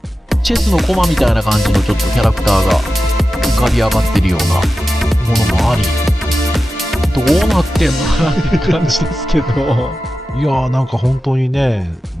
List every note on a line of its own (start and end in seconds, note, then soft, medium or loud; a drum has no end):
0.32 0.54 A1 medium
0.32 7.72 A3 medium
0.32 4.12 E4 medium
0.32 7.74 A4 medium
0.32 4.12 C5 loud
0.32 kick loud
0.32 closed hi-hat medium
0.32 shaker soft
0.45 closed hi-hat medium
0.45 shaker soft
0.56 0.91 C2 loud
0.56 open hi-hat loud
0.56 ride medium
0.56 shaker medium
0.69 closed hi-hat soft
0.69 shaker soft
0.79 4.16 E5 medium
0.79 kick loud
0.79 snare loud
0.79 closed hi-hat medium
0.79 shaker soft
0.93 1.15 A1 medium
0.93 closed hi-hat soft
0.93 shaker soft
1.04 5.31 C6 medium
1.04 open hi-hat medium
1.04 ride medium
1.04 shaker medium
1.17 1.63 A1 loud
1.17 closed hi-hat medium
1.17 shaker soft
1.28 kick loud
1.28 closed hi-hat medium
1.28 shaker soft
1.41 closed hi-hat soft
1.41 shaker soft
1.52 open hi-hat loud
1.52 ride medium
1.52 shaker medium
1.65 1.87 A1 loud
1.65 closed hi-hat soft
1.65 shaker soft
1.75 kick loud
1.75 snare loud
1.75 closed hi-hat medium
1.75 shaker soft
1.89 2.35 A1 loud
1.89 closed hi-hat soft
1.89 shaker soft
2.00 open hi-hat medium
2.00 ride medium
2.00 shaker medium
2.13 closed hi-hat soft
2.13 shaker soft
2.24 kick loud
2.24 closed hi-hat medium
2.24 shaker soft
2.37 2.83 A1 loud
2.37 closed hi-hat medium
2.37 shaker soft
2.48 open hi-hat loud
2.48 ride medium
2.48 shaker medium
2.61 closed hi-hat soft
2.61 shaker soft
2.71 kick loud
2.71 snare loud
2.71 closed hi-hat medium
2.71 shaker soft
2.85 3.31 A1 medium
2.85 closed hi-hat soft
2.85 shaker soft
2.95 open hi-hat medium
2.95 ride medium
2.95 shaker medium
3.09 closed hi-hat medium
3.09 shaker soft
3.19 kick loud
3.19 closed hi-hat medium
3.19 shaker soft
3.33 3.42 A1 loud
3.33 closed hi-hat soft
3.33 shaker soft
3.43 3.66 A1 loud
3.43 snare soft
3.43 open hi-hat loud
3.43 ride medium
3.43 shaker medium
3.57 closed hi-hat soft
3.57 shaker soft
3.67 3.90 A1 loud
3.67 kick loud
3.67 snare loud
3.67 closed hi-hat medium
3.67 shaker soft
3.81 closed hi-hat soft
3.81 shaker soft
3.91 4.14 A1 loud
3.91 open hi-hat medium
3.91 ride medium
3.91 shaker medium
4.05 closed hi-hat soft
4.05 shaker soft
4.15 4.38 D2 loud
4.15 7.75 D4 medium
4.15 7.72 F4 medium
4.15 7.72 D5 loud
4.15 kick loud
4.15 closed hi-hat medium
4.15 shaker soft
4.29 closed hi-hat medium
4.29 shaker soft
4.39 4.75 F2 medium
4.39 open hi-hat loud
4.39 ride medium
4.39 shaker medium
4.53 closed hi-hat soft
4.53 shaker soft
4.61 7.75 F5 medium
4.61 kick loud
4.61 snare loud
4.61 closed hi-hat medium
4.61 shaker soft
4.77 4.99 D2 loud
4.77 closed hi-hat soft
4.77 shaker soft
4.88 open hi-hat loud
4.88 ride medium
4.88 shaker medium
5.01 5.47 D2 loud
5.01 closed hi-hat medium
5.01 shaker soft
5.12 kick loud
5.12 closed hi-hat medium
5.12 shaker soft
5.25 closed hi-hat soft
5.25 shaker soft
5.36 open hi-hat loud
5.36 ride medium
5.36 shaker medium
5.49 5.71 D2 loud
5.49 shaker soft
5.59 kick loud
5.59 snare loud
5.59 closed hi-hat medium
5.59 shaker soft
5.73 6.19 D2 loud
5.73 closed hi-hat soft
5.73 shaker soft
5.84 open hi-hat medium
5.84 ride medium
5.84 shaker medium
5.97 closed hi-hat soft
5.97 shaker soft
6.08 kick loud
6.08 closed hi-hat medium
6.08 shaker soft
6.21 6.67 D2 loud
6.21 closed hi-hat medium
6.21 shaker soft
6.32 open hi-hat loud
6.32 ride medium
6.32 shaker medium
6.45 closed hi-hat soft
6.45 shaker soft
6.55 kick loud
6.55 snare loud
6.55 closed hi-hat medium
6.55 shaker soft
6.69 closed hi-hat soft
6.69 shaker soft
6.80 open hi-hat loud
6.80 ride medium
6.80 shaker medium
6.93 7.26 D2 loud
6.93 closed hi-hat medium
6.93 shaker soft
7.04 kick loud
7.04 closed hi-hat medium
7.04 shaker soft
7.17 closed hi-hat soft
7.17 shaker soft
7.27 7.39 D2 loud
7.27 snare soft
7.27 open hi-hat loud
7.27 ride medium
7.27 shaker medium
7.41 7.75 C2 loud
7.41 closed hi-hat soft
7.41 shaker soft
7.51 kick loud
7.51 snare loud
7.51 closed hi-hat medium
7.51 shaker soft
7.65 closed hi-hat soft
7.65 shaker soft
7.75 7.98 A1 loud
7.75 7.98 A3 medium
7.75 7.98 E4 medium
7.75 9.64 A4 medium
7.75 7.98 C5 medium
7.75 kick loud
7.75 crash medium
7.84 9.64 E5 medium
8.15 9.87 B5 medium
8.21 9.88 C6 medium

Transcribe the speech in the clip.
チェスのコマみたいな感じのちょっとキャラクターが浮かび上がってるようなものもあり、どうなってんのかなっていう感じですけど。いやーなんか本当にね、